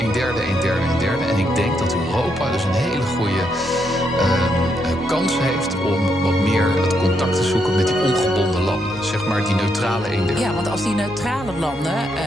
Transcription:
0.02 2.85 E1 medium
0.02 2.85 E2 medium
0.02 0.73 D#4 medium
0.02 0.73 F#4 medium
0.02 0.39 B4 medium
0.02 0.75 D#6 medium
0.39 0.74 B4 medium
0.39 0.74 C#5 medium
0.73 1.44 C#4 medium
0.73 1.45 E4 medium
0.73 1.09 B4 medium
0.73 1.11 E5 medium
0.73 1.45 C#6 medium
1.09 1.44 A#4 medium
1.09 2.15 C#5 medium
1.44 2.14 B3 medium
1.44 1.79 G#4 medium
1.44 1.80 G#4 medium
1.44 2.13 B5 medium
1.79 2.14 F#4 medium
1.79 2.15 F#4 medium
2.13 2.51 G#3 medium
2.13 2.89 E4 medium
2.13 3.58 B4 medium
2.13 2.87 C#5 medium
2.13 2.51 G#5 medium
2.51 2.89 F#3 medium
2.51 2.89 F#5 medium
2.86 5.66 E1 medium
2.86 5.66 E2 medium
2.86 4.94 B3 medium
2.86 3.24 G#4 medium
2.86 3.24 B4 medium
2.86 4.99 B5 loud
3.23 3.60 F#4 medium
3.23 3.59 D#5 medium
3.58 3.94 B4 medium
3.58 4.99 C#5 medium
3.95 4.30 A#4 medium
4.30 4.64 G#4 medium
4.30 4.98 B4 medium
4.65 5.00 F#4 medium
4.98 5.70 C#4 medium
4.98 5.35 E4 medium
4.98 5.69 B4 medium
4.98 5.71 E5 medium
4.98 5.69 C#6 medium
5.35 5.71 G#4 medium
5.70 8.55 F#1 medium
5.70 8.56 F#2 medium
5.70 6.76 C#4 medium
5.70 7.84 A#4 medium
5.70 6.05 A#4 medium
5.70 7.11 C#5 medium
5.70 6.76 C#6 medium
6.06 7.11 A#4 medium
6.77 6.95 D#4 medium
6.77 6.96 D#6 medium
6.96 7.13 F4 medium
6.96 7.14 F6 medium
7.11 8.54 F#4 medium
7.11 7.49 D#5 medium
7.11 8.55 F#6 loud
7.15 7.84 A#4 medium
7.51 7.84 C#5 medium
7.85 8.21 C5 medium
7.85 8.57 C#5 medium
7.85 8.20 D#5 medium
8.20 8.56 A#4 medium
8.20 8.56 C#5 medium
8.54 11.40 G#1 medium
8.54 11.41 G#2 medium
8.54 9.81 D#4 medium
8.54 8.91 C5 medium
8.54 9.27 C5 medium
8.54 9.82 D#6 medium
8.92 9.27 A#4 medium
9.27 10.00 A#4 medium
9.27 9.63 C5 medium
9.27 9.63 F5 medium
9.64 10.00 A#4 medium
9.64 10.00 D#5 medium
9.80 9.99 F#4 medium
9.80 10.01 F#6 medium
9.98 10.72 F4 medium
9.98 10.36 G#4 medium
9.98 10.72 G#4 soft
9.98 10.71 C5 medium
9.98 10.71 F6 medium
10.36 10.72 A#4 medium
10.70 11.07 D#4 medium
10.70 11.43 G#4 medium
10.70 11.43 C5 medium
10.70 11.08 C5 medium
10.70 11.09 D#6 medium
11.07 11.44 G#4 medium
11.44 12.26 C#2 medium
11.44 12.26 C#3 medium
11.44 12.26 C#4 medium
11.44 12.26 G#4 medium
11.44 11.80 A#4 medium
11.44 12.26 F5 medium
11.44 12.26 C#6 medium
11.80 12.16 G#4 soft
12.15 12.26 A#4 medium

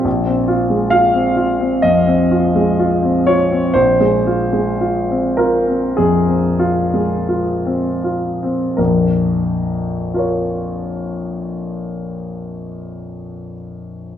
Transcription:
0.05 1.78 A#1 soft
0.26 0.61 C4 soft
0.48 0.82 F4 soft
0.70 1.05 G#3 soft
0.90 1.27 F4 soft
0.90 1.82 F5 medium
1.14 1.50 C4 soft
1.37 1.73 F4 soft
1.59 1.97 C4 soft
1.82 2.21 F2 soft
1.82 3.27 D#5 medium
2.07 2.45 C4 soft
2.31 2.70 F4 soft
2.55 2.94 G#3 soft
2.79 3.17 F4 soft
3.03 3.41 C4 soft
3.27 3.66 F4 soft
3.27 3.75 C#5 medium
3.51 3.90 C4 soft
3.74 5.93 A#1 soft
3.74 5.37 C5 medium
4.00 4.43 G#3 soft
4.27 4.70 F4 soft
4.53 4.98 G#3 soft
4.81 5.26 F4 soft
5.10 5.56 C4 soft
5.37 5.85 F4 soft
5.37 5.96 A#4 soft
5.68 6.15 C4 soft
5.97 6.47 F2 soft
5.97 6.59 G#4 soft
6.28 6.80 C4 soft
6.59 7.27 F4 soft
6.94 7.50 G#3 soft
7.29 7.88 F4 soft
7.65 8.27 C4 soft
8.04 8.64 F4 soft
8.43 8.78 C4 soft
8.77 12.16 A#1 soft
8.77 12.15 F2 soft
8.77 10.15 A#4 soft
10.14 13.51 F4 soft
10.14 13.54 A#4 soft
10.19 13.56 C#5 soft

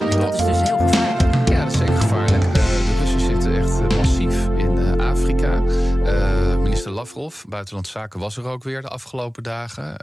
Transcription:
0.00 0.37 D#3 medium
0.00 0.37 G3 medium
0.00 0.23 A#3 medium
0.00 0.37 A#3 medium
0.00 0.23 D#4 medium
0.00 0.23 G4 medium
0.00 0.37 G4 medium
0.00 0.23 A#4 loud
0.00 0.37 A#4 medium
0.00 0.41 D#5 loud
0.12 0.24 G2 medium
0.12 closed hi-hat medium
0.39 0.51 F2 loud
0.39 2.53 C3 medium
0.39 2.53 F3 medium
0.39 0.64 A3 medium
0.39 2.53 A3 medium
0.39 0.64 C4 medium
0.39 2.53 F4 medium
0.39 0.64 F4 medium
0.39 0.64 A4 medium
0.39 2.53 A4 medium
0.39 2.01 F5 loud
0.39 closed hi-hat medium
0.53 0.64 F2 medium
0.66 closed hi-hat medium
0.79 0.91 F2 loud
0.79 0.96 A3 medium
0.79 0.96 C4 medium
0.79 0.96 F4 medium
0.79 0.96 A4 medium
0.93 1.05 F2 loud
0.93 snare loud
0.93 closed hi-hat medium
1.07 1.31 A3 medium
1.07 1.31 C4 medium
1.07 1.31 F4 medium
1.07 1.31 C5 loud
1.20 1.32 F2 loud
1.20 kick medium
1.20 closed hi-hat medium
1.33 mid tom loud
1.47 1.59 F2 loud
1.47 1.72 A3 medium
1.47 1.72 C4 medium
1.47 1.72 F4 medium
1.47 1.72 A4 loud
1.47 kick medium
1.47 closed hi-hat medium
1.47 high tom medium
1.74 1.86 F2 loud
1.74 closed hi-hat medium
1.74 mid tom medium
1.87 2.00 F2 medium
1.87 2.04 A3 medium
1.87 2.04 C4 medium
1.87 2.04 F4 medium
1.87 2.04 A4 loud
1.87 mid tom medium
2.01 2.13 A2 medium
2.01 closed hi-hat medium
2.01 mid tom medium
2.15 2.39 A3 medium
2.15 2.39 C4 medium
2.15 2.39 F4 medium
2.15 2.39 A4 loud
2.28 2.40 G2 medium
2.28 closed hi-hat medium
2.28 floor tom loud
2.42 floor tom loud
2.55 6.77 F1 loud
2.55 6.77 C3 medium
2.55 6.77 F3 medium
2.55 6.77 A3 medium
2.55 6.77 C4 medium
2.55 6.77 F4 medium
2.55 6.77 A4 medium
2.55 6.77 A4 loud
2.55 kick loud
2.55 crash medium
3.91 snare medium
4.04 kick medium

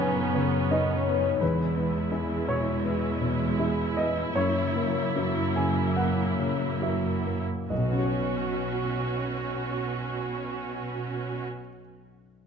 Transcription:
0.00 1.38 F#2 soft
0.00 1.44 F#2 soft
0.00 0.21 C#3 soft
0.00 0.24 C#3 soft
0.00 0.47 B3 soft
0.00 1.07 B3 soft
0.00 1.37 B3 soft
0.00 1.37 C#4 soft
0.00 0.71 D#4 soft
0.00 0.35 C#5 soft
0.00 0.94 C#5 soft
0.00 0.71 D#5 medium
0.00 0.34 G#5 soft
0.00 1.44 A#5 soft
0.25 1.45 C#3 soft
0.35 0.92 C#3 soft
0.35 0.68 C#5 soft
0.48 1.88 B3 soft
0.71 1.03 D#4 soft
0.71 1.18 D#4 soft
0.71 1.03 C#5 soft
0.71 1.38 D#5 medium
0.96 1.45 C#5 soft
1.07 1.42 B3 soft
1.19 1.45 D#4 soft
1.41 2.80 E2 soft
1.41 4.32 E2 soft
1.41 2.84 E2 soft
1.41 4.32 G#3 soft
1.41 7.43 E4 soft
1.41 2.43 B4 medium
1.66 3.08 B2 soft
1.77 2.33 B3 soft
1.90 3.33 B3 soft
2.12 2.44 E4 soft
2.12 2.60 E4 soft
2.12 2.44 G#4 soft
2.37 3.84 G#4 soft
2.48 3.06 B2 soft
2.48 3.93 C#5 medium
2.61 3.58 E4 soft
2.84 4.39 E2 soft
2.84 3.44 B3 soft
3.09 4.39 B2 soft
3.21 3.81 B2 soft
3.34 4.39 B3 soft
3.59 3.93 E4 soft
3.59 4.09 E4 soft
3.59 3.94 G#4 soft
3.85 4.39 G#4 soft
3.97 4.36 B3 soft
3.97 4.33 D#5 medium
4.11 5.14 E4 soft
4.36 5.93 F#2 soft
4.36 7.43 F#2 medium
4.36 5.96 F#2 soft
4.36 7.43 A#3 soft
4.36 5.52 C#5 medium
4.63 6.24 C#3 soft
4.76 5.40 A#3 soft
4.89 6.52 A#3 soft
5.16 5.68 E4 soft
5.16 5.52 E4 soft
5.16 5.52 F#4 soft
5.42 7.10 F#4 soft
5.56 6.23 C#3 soft
5.56 5.94 G#5 medium
5.69 6.81 E4 soft
5.96 7.74 F#2 soft
5.96 6.65 A#3 soft
5.96 6.78 F#5 soft
6.25 7.74 C#3 soft
6.39 7.09 C#3 soft
6.53 7.74 A#3 soft
6.82 7.22 E4 soft
6.82 7.40 E4 soft
6.82 7.23 F#4 soft
6.82 7.24 E5 soft
7.12 7.91 F#4 soft
7.26 7.71 A#3 soft
7.41 7.74 E4 soft
7.70 11.46 B1 soft
7.70 11.61 B2 soft
7.70 11.46 B2 soft
7.70 11.46 C#4 soft
7.70 11.45 F#4 soft
7.70 11.46 D#5 soft
7.78 11.53 B2 soft
7.78 11.53 B3 soft
7.84 11.60 B3 soft
7.84 11.60 C#4 soft
7.92 11.67 C#4 soft
7.92 11.67 F#4 soft
7.98 11.74 F#4 soft
7.98 11.74 C#5 soft
8.06 11.81 C#5 soft

